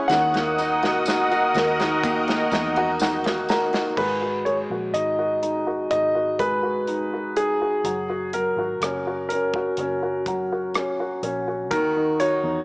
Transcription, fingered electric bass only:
0.09 D#2
1.55 D#2
2.52 E2
3.97 G#1
4.70 A#1
4.93 G#1
5.90 G#1
7.35 C#2
7.84 F#1
8.56 G#1
8.80 F#1
9.78 F#1
11.23 A#1
11.71 D#2
12.43 E2

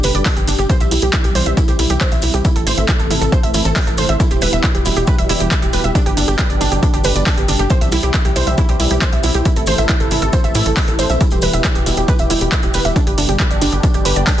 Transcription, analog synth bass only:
0.04 G1
0.15 G1
0.37 G1
0.48 G1
0.59 G1
0.81 C2
0.92 C2
1.02 C2
1.24 C2
1.35 C2
1.46 C2
1.68 C2
1.79 C2
1.90 C2
2.12 C2
2.23 C2
2.34 C2
2.56 A1
2.67 A1
2.78 A1
2.99 A1
3.11 A1
3.21 A1
3.43 A1
3.54 A1
3.65 A1
3.87 A1
3.98 A1
4.09 A1
4.31 E1
4.42 E1
4.53 E1
4.75 E1
4.86 E1
4.97 E1
5.19 E1
5.29 E1
5.40 E1
5.62 E1
5.73 E1
5.84 E1
6.06 G1
6.17 G1
6.28 G1
6.50 G1
6.61 G1
6.72 G1
6.94 G1
7.05 G1
7.16 G1
7.37 G1
7.48 G1
7.59 G1
7.81 C2
7.92 C2
8.03 C2
8.25 C2
8.36 C2
8.47 C2
8.69 C2
8.80 C2
8.91 C2
9.13 C2
9.24 C2
9.35 C2
9.57 A1
9.67 A1
9.78 A1
10.00 A1
10.11 A1
10.22 A1
10.44 A1
10.55 A2
10.66 A1
10.88 A1
10.99 A1
11.10 B1
11.32 E1
11.42 E1
11.53 E1
11.75 E1
11.86 E1
11.97 E1
12.19 E1
12.30 E1
12.41 E1
12.63 E1
12.74 E1
12.85 E1
13.07 G1
13.18 G1
13.29 G1
13.51 G1
13.62 G1
13.72 G1
13.94 G1
14.05 G1
14.16 G1

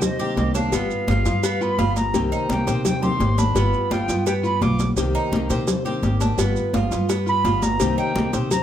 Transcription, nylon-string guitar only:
0.02 muted nylon-string guitar stroke
0.19 D#3 A#3 C4 G4
0.37 D#3 A#3 C4 G4
0.73 G3 B3 F4
1.08 G3 B3 F4
1.25 B3 F4
1.44 muted nylon-string guitar stroke
1.61 B3 F4
1.78 G3 B3 F4
2.14 C3 D#3 A#3 C4 G4
2.49 D#3 A#3 C4 G4
2.67 D#3 A#3 C4 G4
2.85 muted nylon-string guitar stroke
3.02 D#3 A#3 C4 G4
3.20 D#3 A#3 C4 G4
3.55 G3 B3 F4
3.91 G3 B3 F4
4.08 B3 F4
4.26 muted nylon-string guitar stroke
4.43 B3 F4
4.61 G3 B3 F4
4.96 C3 D#3 A#3 C4 G4
5.32 D#3 A#3 C4 G4
5.50 D#3 A#3 C4 G4
5.68 muted nylon-string guitar stroke
5.85 D#3 A#3 C4 G4
6.02 D#3 A#3 C4 G4
6.38 G3 B3 F4
6.73 G3 B3 F4
6.91 B3 F4
7.09 muted nylon-string guitar stroke
7.26 B3 F4
7.44 G3 B3 F4
7.80 C3 D#3 A#3 C4 G4
8.15 D#3 A#3 C4 G4
8.33 D#3 A#3 C4 G4
8.51 muted nylon-string guitar stroke

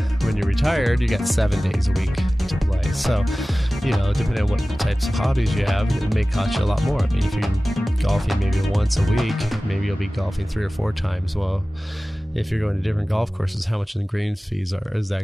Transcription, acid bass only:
0.10 D#4
0.21 D#3
0.42 A#3
0.53 A#3
0.64 D#4
0.75 D#4
0.86 D#3
1.08 A#3
1.19 A#3
1.30 D#4
1.41 D#4
1.52 D#3
1.74 A#3
1.85 A#3
1.96 D#3
2.07 C#3
2.18 F#3
2.40 D#2
2.51 D#3
2.61 D#4
2.72 D#4
2.83 D#3
3.05 A#3
3.16 A#3
3.27 D#4
3.38 D#4
3.49 D#3
3.71 A#3
3.82 A#3
3.93 D#4
4.04 D#4
4.15 D#3
4.37 A#3
4.48 A#3
4.59 D#4
4.70 D#4
4.80 D#3
5.02 A#3
5.13 A#3
5.24 D#4
5.35 D#4
5.46 D#3
5.68 A#3
5.79 A#3
5.90 D#4
6.01 D#4
6.12 D#3
6.34 A#3
6.45 A#3
6.67 D#4
6.78 D#3
6.99 A#3
7.10 A#3
7.21 D#4
7.32 D#4
7.43 D#3
7.65 A#3
7.76 A#3
7.87 D#4
7.98 D#4
8.09 D#3
8.31 A#3
8.42 A#3
8.53 D#4
8.64 D#4
8.74 D#3
8.96 D#3
9.07 D#4
9.18 D#3
9.29 D#3
9.40 A#2
9.51 A#2

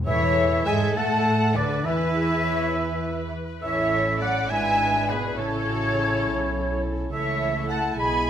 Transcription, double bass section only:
0.06 E2
0.67 G#2
0.97 A2
1.56 D2
1.85 E2
3.62 A1
4.50 G#1
5.37 A1
6.25 B1
7.12 C#2
7.99 B1

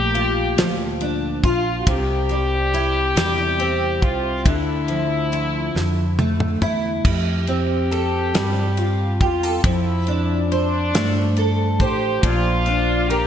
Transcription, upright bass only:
Already playing: A#1
0.57 D2
1.44 A#1
1.87 C2
3.16 E2
4.02 C2
4.46 D2
5.75 F2
6.62 E2
7.05 F2
8.34 G2
9.21 E2
9.64 F2
10.94 G2
11.80 A1
12.23 A#1

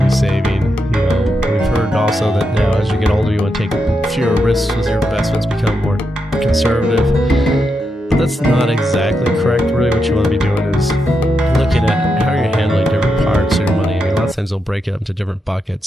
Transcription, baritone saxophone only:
Already playing: E3
0.94 C#3
1.10 B2
1.42 C#3
1.59 D#3
1.91 F#3
2.08 E3
2.41 D#3
2.57 C#3
2.74 A2
3.72 C#3
4.05 B2
4.21 A#2
4.54 G#2
4.70 B2
4.86 C#3
5.02 E3
6.33 C#3
6.65 B2
6.82 A#2
7.15 B2
7.47 C#3
7.80 G#2
8.38 D3
8.44 D#3
8.77 C#3
9.10 B2
9.26 A#2
9.59 C#3
9.93 A#2
11.06 B2
11.38 E3
11.71 G#3
11.87 F#3
12.37 E3
12.53 D#3
12.69 C#3
13.68 D#3
14.01 C#3

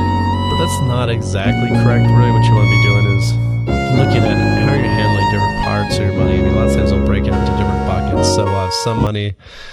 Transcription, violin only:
Already playing: A#5
0.33 B5
1.45 F#5
1.74 G#5
1.90 F#5
2.05 A#5
2.60 C#6
3.68 F5
3.98 F#5
4.13 F5
4.25 G#5
4.79 A#5
5.63 G#5
5.90 C#5

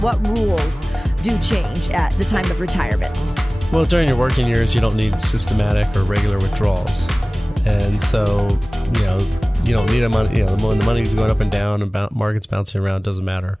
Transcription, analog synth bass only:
0.25 E1
0.36 E1
0.82 E1
1.29 E1
1.75 E1
2.11 E1
2.22 E1
2.68 E1
3.15 E1
3.61 E1
3.97 E1
4.08 E1
4.54 E1
5.01 E1
5.47 E1
5.83 E1
5.94 E1
6.40 E1
6.87 E1
7.33 E1
7.69 E1
7.80 E1
8.26 E1
8.73 E1
9.19 E1
9.55 E1
9.66 E1
10.12 E1
10.59 E1
11.06 E1
11.41 E1
11.52 E1

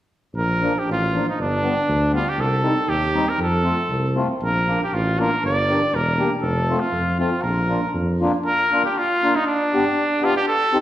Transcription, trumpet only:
0.37 A#4
0.79 G4
0.92 F4
1.30 D#4
1.41 D4
2.15 F4
2.29 G4
2.40 A4
2.89 G4
3.29 A#4
3.42 A4
4.43 A#4
4.84 G4
4.94 F4
5.20 A#4
5.46 D5
5.95 A#4
6.42 A4
6.80 F4
7.20 F4
7.42 A#4
8.46 A#4
8.85 G4
8.98 F4
9.36 D#4
9.47 D4
10.25 F4
10.37 G4
10.48 A4

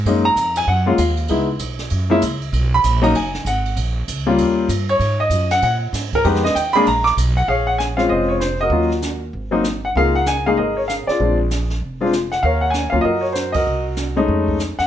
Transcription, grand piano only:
0.06 G#3 A#3 C#4 D#4
0.25 A#5
0.57 G#5
0.68 F#5
0.86 G#3 A#3 C#4 F4
0.99 F5
1.29 G#3 B3 D#4 E4
2.10 G#3 A#3 C#4 E4
2.74 B5
3.02 F#3 A#3 C#4 D#4 A#5
3.16 G#5
3.47 F#5
4.26 G3 A#3 C#4 F4
4.89 C#5
5.20 D#5
5.51 F#5
5.63 F#5
6.15 A#4
6.24 G#3 B3 D#4 G4 B4
6.44 D#5
6.55 G5
6.73 G#3 A#3 D4 G#4 B5
6.88 A#5
7.04 D6
7.37 F#5
7.48 G#4 C#5 F5
7.67 F#5
7.78 G#5
7.97 G#3 C4 C#4 F4 F5
8.09 G#4 C5 D#5
8.29 C#5
8.40 C5
8.61 F#4 A#4 D#5
8.71 F#3 A#3 C#4 F4
9.51 F#3 A#3 C4 D#4
9.85 F#5
9.96 G#3 A#3 D#4 F4 G#4 A#4 F5
10.15 F#5
10.27 G#5
10.46 G#3 A#3 D#4 G#4 F5
10.57 G#4 A#4 D#5
10.77 C#5
10.88 F5
11.07 F4 G#4 D5
11.20 G#3 C4 D4 F4
12.01 G#3 C4 D4 F4
12.32 F#5
12.43 A#4 C#5 F5
12.61 F#5
12.70 G#5
12.90 F#3 A#3 C#4 F4 F5
13.01 F#4 A#4 D#5
13.21 C#5
13.32 C5
13.52 F#4 A#4 D#5
14.16 G#3 A3 C#4 D#4
14.79 F#5

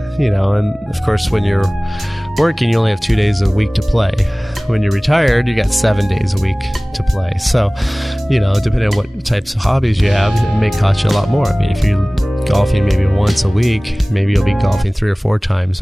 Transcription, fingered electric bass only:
Already playing: B1
0.93 E1
1.28 F1
2.02 G1
3.11 B1
3.46 C2
4.20 A#1
5.29 A1
5.65 A#1
6.38 C2
7.47 C2
7.83 C#2
8.57 B1
9.65 E1
10.00 F1
10.74 G1
11.47 G#1
11.83 B1
12.19 C2
12.92 D2
14.01 A1
14.37 A#1

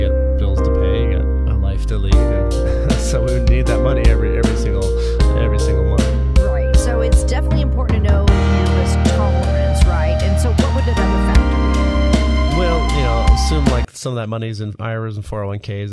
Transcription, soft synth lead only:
Already playing: C5
0.57 A#4
2.14 D5
2.52 C5
2.92 C5
3.68 C5
4.07 A#4
4.44 A#4
5.20 C5
5.60 A#4
5.98 C5
6.36 C5
8.67 A#4
9.07 C5
9.45 D5
9.83 D#5
11.75 D5
12.12 D#5
12.48 F5
12.88 G5

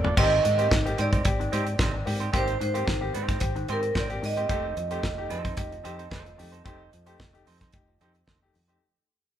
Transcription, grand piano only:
0.17 A#3 C4 G4
0.44 G#2 D#3
0.58 A#3 C4 G4
0.71 G#2 D#3
0.85 A#3 C4 G4
0.98 C4 G4
1.25 C4 G4
1.40 G#2 D#3
1.52 C4 G4
1.79 C4 G4
1.94 G#2 D#3
2.06 A#3 C4 G4
2.33 A#3 C4 G4
2.60 G#2 D#3
2.74 A#3 C4 G4
2.86 G#2 D#3
3.01 A#3 C4 G4
3.40 C4 G4
3.55 G#2 D#3
3.68 C4 G4
4.09 A#3 C4 G4
4.22 G#2 D#3
4.37 A#3 C4 G4
4.49 A3 D#4 G4
4.77 F3
4.91 A3 D#4 G4
5.03 F3
5.18 A3 D#4 G4
5.31 D#4 G4
5.57 D#4 G4
5.72 F3
5.84 D#4 G4
6.11 D#4 G4
6.26 F3
6.38 A3 D#4 G4
6.65 A3 D#4 G4
6.92 F3
7.06 A3 D#4 G4
7.19 F3
7.33 A3 D#4 G4
7.46 D#4 G4
7.73 D#4 G4
7.88 F3
8.01 D#4 G4
8.42 A3 D#4 G4
8.55 F3
8.68 A3 D#4 G4

